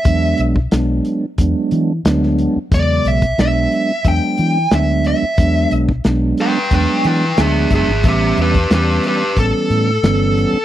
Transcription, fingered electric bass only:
X:1
M:4/4
L:1/16
Q:1/4=90
K:Emix
V:1 name="Fingered electric bass" clef=bass
E,,2 B,,,2 B,,,2 z2 E,, z E,2 D,,3 z | E,,2 B,,,2 B,,,2 z2 E,, z E,2 D,,3 z | E,,2 B,,,2 B,,,2 z2 E,, z E,2 D,,2 F,,, G,,, | A,,,2 E,,2 E,,2 z2 A,,, z A,,2 =G,,,3 z |]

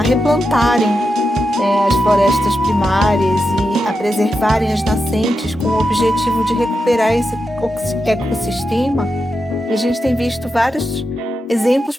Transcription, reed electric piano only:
X:1
M:4/4
L:1/16
Q:"Swing 16ths" 1/4=81
K:G#m
V:1 name="Reed electric piano"
[A,B,DF]2 z [A,B,DG]2 z [A,B,DF]3 z [A,B,DF]2 [G,B,DE^E]3 z | [G,A,CE]4- [G,A,CE] z [G,A,CD]2 z2 [=G,A,CD]3 z [G,A,CD]2 | [F,A,B,D]2 z [F,A,B,D]4- [F,A,B,D] z2 [F,A,B,F]2 [G,B,DE^E]3 z | [A,CEG]2 z [A,CEG]4- [A,CEG] z2 [A,CEF]4- [A,CEF] z |]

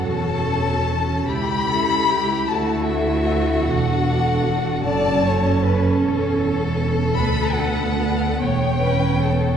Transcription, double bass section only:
X:1
M:6/8
L:1/8
Q:3/8=51
K:Edor
V:1 name="Double bass section" clef=bass
E,,,3 C,,3 | D,,3 E,,,3 | F,,,3 E,,,3 | [K:Bm] D,,3 E,,,3 |]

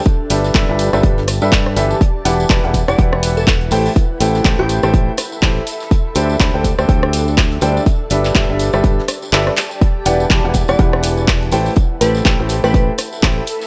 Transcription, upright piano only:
X:1
M:4/4
L:1/16
Q:"Swing 16ths" 1/4=123
K:Ador
V:1 name="Upright piano"
z2 [G,DGABe]2 [G,DGABe] [G,DGABe]2 [G,DGABe]2 z2 [G,DGABe]3 [E,DGABe] z | z2 [E,EGBdf] z [E,EGBda] [E,EGBdf] z [E,EGBdf] [E,EGBdf]6 [A,EGAcg] z | z2 [A,EGAcg]2 [A,EGAcg] [A,EGAcg]2 [A,EGAcg]2 z3 [EGAcg] z3 | z2 [D,DGAcg] z [D,DGAcb] [D,DGAcg] z [D,DGAcg] [D,DGAcg]6 [G,DGAcg] z |
z2 [G,DGABe]2 [G,DGABe] [G,DGABe]2 [G,DGABe]2 z3 [G,DGABe] z3 | z2 [E,EGBdf] z [E,EGBda] [E,EGBdf] z [E,EGBdf] [E,EGBdf]6 [A,EGAcg] z | z2 [A,EGAcg]2 [A,EGAcg] [A,EGAcg]2 [A,EGAcg]2 z3 [EGAcg] z3 |]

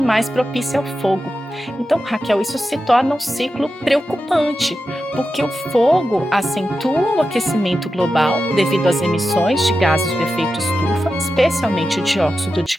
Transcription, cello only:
X:1
M:3/4
L:1/8
Q:1/4=114
K:Db
V:1 name="Cello" clef=bass
D,4- D, z | [K:Bbm] B,, B,, B,, B,, =A,, A,, | B,, B,, B,, B,, B,, B,, | D, D, D, D, C, C, |
D, D, D, D, D, D, | [K:Db] B,,2 D,2 A,,2 | G,,2 B,,2 G,,2 | F,,2 A,,2 G,,2 |]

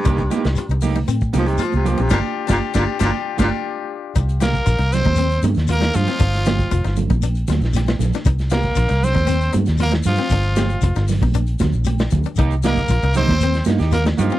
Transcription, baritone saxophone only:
X:1
M:4/4
L:1/16
Q:1/4=117
K:Cm
V:1 name="Baritone saxophone" clef=bass
G,,6 z4 F, C, F, C, F, C, | B,, z2 B,, z B,, z B,, z2 B,, z4 z | z16 | z16 |
z16 | z16 | z16 |]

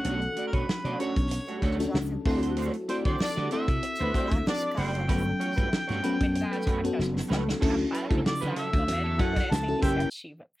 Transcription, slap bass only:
X:1
M:4/4
L:1/16
Q:"Swing 16ths" 1/4=95
K:D
V:1 name="Slap bass" clef=bass
B,,,2 z B,, z B,, z B,,,2 z D,,2 C,,2 D,,2- | D,,2 z D, z D, z =C, z D,, z D,, z2 F,,,2 | G,,,2 z G,, z G,, z F,,2 z F,,2 F,,,2 C,,2 | D,,2 z D,, z D, z D,, E,,2 F,,2 C,,2 F,,,2 |]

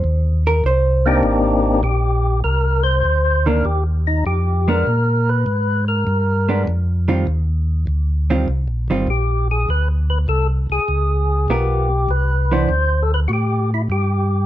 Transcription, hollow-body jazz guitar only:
X:1
M:4/4
L:1/8
Q:"Swing" 1/4=100
K:Cm
V:1 name="Hollow-body jazz guitar"
c B c2 z4 | z3 [E,B,D] z3 [A,=B,D] | z4 z [A,_CD] z [E,G,=CF] | z3 [E,G,CF] z [E,G,CF] z2 |
z6 [=B,F_B] z | z [=E,=B,D] z6 |]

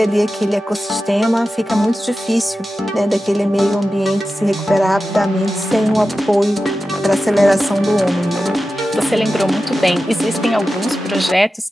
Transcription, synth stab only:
X:1
M:4/4
L:1/16
Q:"Swing 16ths" 1/4=127
K:Gm
V:1 name="Synth stab"
z6 z [G,B,DA] z6 [G,B,DA] z | z6 z [G,B,DA] z6 [G,B,DA] z | z6 z [G,B,DA] z3 [G,B,DA] z4 | z6 z [G,B,DA] z6 [G,B,DA] z |
z6 z [G,B,DA] z8 | z6 z [G,B,DA] z6 z [G,B,DA] |]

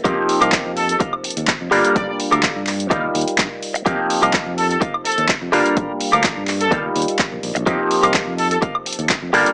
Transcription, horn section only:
X:1
M:4/4
L:1/16
Q:1/4=126
K:Fmix
V:1 name="Horn section"
z6 A A z8 | d d z12 z2 | z6 A A z2 A2 z4 | z6 z A z8 |
z6 A A z8 |]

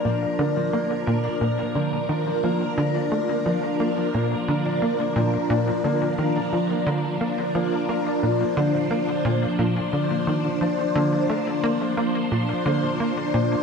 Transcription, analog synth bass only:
X:1
M:4/4
L:1/8
Q:1/4=88
K:Bb
V:1 name="Analog synth bass" clef=bass
B,, D, B, B,, B,, D, E, F, | D, A, F, B, B,, D, B, B,, | B,, D, E, F, D, B, F, B, | B,, D, B, B,, B,, D, E, F, |
D, A, B, B, B,, D, B, B,, |]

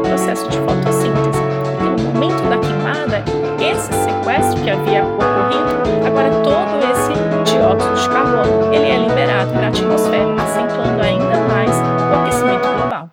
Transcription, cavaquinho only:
X:1
M:4/4
L:1/16
Q:1/4=93
K:E
V:1 name="Cavaquinho"
[FAce] [FAce] [FAce]3 [Ace] [FAce] [Ace] [FAce]2 [FAce] [FAce] z [Ace] [FAce] [Ace] | [=DA=c=f] [DAcf] [DAcf]3 [Acf] [DAcf] [Acf] [D=GBf]2 [DGBf] [DGBf] z [GBf] [DGBf] [GBf] | [Aceg] [Aceg] [Aceg]3 [ceg] [Aceg] [ceg] [ceg]2 [Aceg] [Aceg] z [ceg] [Aceg] [ceg] | [EAcf] [EAcf] [EAcf]3 [Acf] [EAcf] [Acf] [DABd]2 [DABd] [DABd] z [ABd] [DABd] [ABd] |
[EGce] [EGce] [EGce]3 [Gce] [EGce] [Gce] [EGce]2 [EGce] [EGce] z [Gce] [EGce] [Gce] |]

